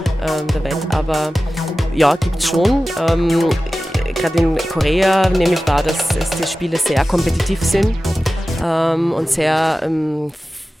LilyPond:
<<
  \new Staff \with { instrumentName = "Synth arpeggio sound" } { \clef bass \time 4/4 \key d \mixolydian \tempo 4 = 139 e16 r16 fis'16 r16 fis16 e16 e16 fis16 e16 r16 fis'16 r16 fis16 e16 e16 fis16 | e16 r16 fis'16 r16 fis16 e16 e16 fis16 e16 r16 fis'16 r16 fis16 e16 e16 fis16 | e16 r16 fis'16 r16 e16 r16 fis'16 r16 e16 r16 fis'16 r16 e16 r16 fis'16 r16 | e16 r16 e16 r16 e16 r16 e16 r16 e16 r16 e16 r4 r16 |
e16 r16 fis'16 r16 fis16 e16 e16 fis16 e16 e16 fis'16 r16 fis16 g16 e16 r16 | }
  \new Staff \with { instrumentName = "Analog synth bass" } { \clef bass \time 4/4 \key d \mixolydian r1 | r1 | r1 | r1 |
r8 e,,16 e,,16 r8 e,,16 e,,16 r8 e,16 e,,16 r8 e,,16 e,,16 | }
  \new DrumStaff \with { instrumentName = "Drums" } \drummode { \time 4/4 <hh bd sn>8 hho16 hh16 <hh bd sn>8 hho16 hh16 <hh bd sn>8 hho16 hh16 <hh bd sn>8 hho16 hh16 | <hh bd sn>8 hho16 hh16 <hh bd sn>8 hho16 hh16 <hh bd sn>8 hho16 hh16 <hh bd sn>8 hho16 hh16 | <hh bd sn>8 <hho sn>16 hh16 <hh bd sn>8 <hho sn>16 hh16 <hh bd sn>8 <hho sn>16 hh16 <hh bd sn>8 <hho sn>16 hh16 | <hh bd sn>16 sn16 <hho sn>16 <hh sn>16 <hh bd sn>16 sn16 <hho sn>16 <hh sn>16 <hh bd sn>16 sn16 <hho sn>16 <hh sn>16 r8 sn16 sn16 |
<cymc hh bd>8 hho16 hh16 <hh bd sn>8 hho16 hh16 <hh bd>8 hho16 hh16 <hh bd sn>8 hho16 hh16 | }
>>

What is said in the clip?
ähm, der Welt. Aber ja, gibt es schon. Ähm, Gerade in Korea nehme ich wahr, dass, dass die Spiele sehr kompetitiv sind ähm, und sehr ähm,